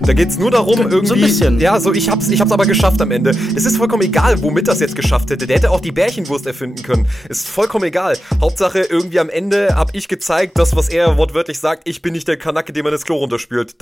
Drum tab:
SH |xx-xxx-xxx-xxx-x|xx-xxx-xxx-xxx-x|xx-xxx-xxx-xxx-x|xx-xxx-xxx-xxx-x|
BD |o-------o-------|o-------o----o--|o-------o-------|o-------o----oo-|

SH |----------------|
BD |o---------------|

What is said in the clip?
Da geht's nur darum, irgendwie. So ein bisschen. Ja, so, ich hab's, ich hab's aber geschafft am Ende. Das ist vollkommen egal, womit das jetzt geschafft hätte. Der hätte auch die Bärchenwurst erfinden können. Ist vollkommen egal. Hauptsache, irgendwie am Ende hab ich gezeigt, das, was er wortwörtlich sagt, ich bin nicht der Kanacke, dem man das Klo runterspült.